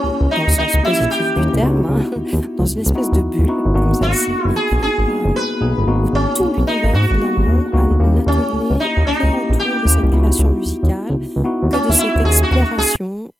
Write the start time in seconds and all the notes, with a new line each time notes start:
Already playing: A#3 C#4 E4 G4
0.03 C#2
0.20 C#2
0.31 D#4
0.47 D#2
0.56 C#2 D#4
0.73 C#2
0.82 A#3 C#4 E4 G4
1.00 A#1
1.11 G4
1.36 D#2 A#3 C#4 E4 G4
1.53 C2
1.62 C#2 B3 D#4 E4 F#4
1.88 C#2
2.15 D#2
2.32 D#2
2.58 C#2
2.68 C#2
2.86 C#2
2.95 B3 D#4 E4 F#4
3.12 D#2
3.21 D#2
3.38 D#2
3.48 B3 D#4 E4 F#4
3.65 G1
3.74 G#1 A#3 B3 D#4 F#4
4.00 G#1 F#4
4.27 F#1
4.44 F#1 E4
4.56 G#4
4.71 B1
4.83 G#4
4.98 G#1
5.07 A#3 B3 D#4 G#4
5.24 F#1
5.36 B4
5.60 B1 A#3 B3 D#4 G#4
5.77 G1
5.86 G#1 A#3 B3 D#4 F#4
6.12 G#1 C#4
6.39 B1
6.57 B1
6.67 D#4
6.83 G#1
6.93 G#2 F#4
7.10 G#1
7.20 A#3 B3 D#4 F#4
7.37 G#1
7.46 D#2
7.73 C#2 A#3 B3 D#4 F#4
7.90 D2
7.99 D#2 A#3 C#4 E4 G4
8.26 D#2 C#4
8.52 C#2
8.70 C#2
8.80 D#4
8.96 D#2
9.06 C#2 D#4
9.23 C#2
9.32 A#3 C#4 E4 G4
9.49 A#1
9.59 G4
9.85 D#2 A#3 C#4 E4 G4
10.03 C2
10.12 C#2 B3 D#4 E4 F4
10.19 F#4
10.38 C#2
10.65 D#2
10.82 D#2
11.09 C#2
11.36 C#2
11.44 B3 D#4 E4 F#4
11.62 D#2
11.73 C#4
11.88 D#2 E4
11.97 B3 D#4 E4 F#4
12.15 D2
12.24 D#2 A#3 C#4 D#4 F#4 G#4
12.43 F#4
12.50 D#2 F#4
12.77 C#2 G#4